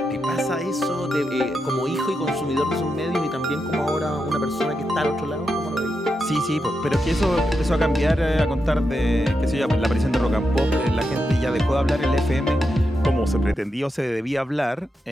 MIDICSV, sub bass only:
0, 0, Header, 1, 2, 480
1, 0, Start_track
1, 0, Tempo, 582524
1, 1875, Time_signature, 4, 2, 24, 8
1, 11155, End_track
2, 0, Start_track
2, 0, Title_t, "Sub bass"
2, 0, Program_c, 0, 38
2, 5715, Note_on_c, 0, 34, 113
2, 5994, Note_off_c, 0, 34, 0
2, 6075, Note_on_c, 0, 34, 95
2, 6436, Note_on_c, 0, 36, 98
2, 6448, Note_off_c, 0, 34, 0
2, 6676, Note_on_c, 0, 34, 99
2, 6688, Note_off_c, 0, 36, 0
2, 6954, Note_off_c, 0, 34, 0
2, 7037, Note_on_c, 0, 33, 90
2, 7315, Note_off_c, 0, 33, 0
2, 7397, Note_on_c, 0, 34, 90
2, 7582, Note_off_c, 0, 34, 0
2, 7635, Note_on_c, 0, 36, 115
2, 7821, Note_off_c, 0, 36, 0
2, 7995, Note_on_c, 0, 38, 95
2, 8274, Note_off_c, 0, 38, 0
2, 8355, Note_on_c, 0, 34, 96
2, 8541, Note_off_c, 0, 34, 0
2, 8595, Note_on_c, 0, 36, 111
2, 8874, Note_off_c, 0, 36, 0
2, 8953, Note_on_c, 0, 36, 93
2, 9047, Note_off_c, 0, 36, 0
2, 9555, Note_on_c, 0, 38, 112
2, 9834, Note_off_c, 0, 38, 0
2, 9915, Note_on_c, 0, 38, 90
2, 10194, Note_off_c, 0, 38, 0
2, 10276, Note_on_c, 0, 39, 97
2, 10462, Note_off_c, 0, 39, 0
2, 10515, Note_on_c, 0, 38, 100
2, 10876, Note_on_c, 0, 36, 89
2, 10888, Note_off_c, 0, 38, 0
2, 11154, Note_off_c, 0, 36, 0
2, 11155, End_track
0, 0, End_of_file